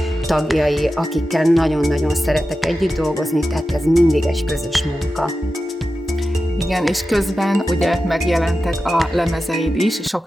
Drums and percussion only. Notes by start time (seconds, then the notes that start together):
0.24 kick, shaker
0.38 shaker
0.50 finger snap, kick, shaker
0.77 kick, shaker
0.92 shaker
1.04 shaker
1.31 shaker
1.45 shaker
1.57 kick, shaker
1.84 shaker
1.98 shaker
2.09 udu, shaker
2.36 kick, shaker
2.51 shaker
2.63 finger snap, kick, shaker
2.77 udu
2.90 kick, shaker
3.04 shaker
3.17 shaker
3.43 shaker
3.57 shaker
3.69 kick, shaker
3.96 shaker
4.10 shaker
4.22 udu, shaker
4.49 kick, shaker
4.63 shaker
4.75 finger snap, kick, shaker
5.02 kick, shaker
5.16 shaker
5.29 shaker
5.55 shaker
5.69 shaker
5.81 kick, shaker
6.08 shaker
6.22 shaker
6.35 udu, shaker
6.61 kick, shaker
6.75 shaker
6.87 finger snap, kick, shaker
7.01 udu
7.14 kick, shaker
7.29 shaker
7.42 shaker
7.68 shaker
7.82 shaker
7.94 kick, shaker
8.21 claves, shaker
8.35 shaker
8.47 udu, shaker
8.73 kick, shaker
8.88 claves, shaker
9.00 finger snap, kick, shaker
9.26 kick, shaker
9.41 shaker
9.54 claves, shaker
9.80 shaker
9.94 shaker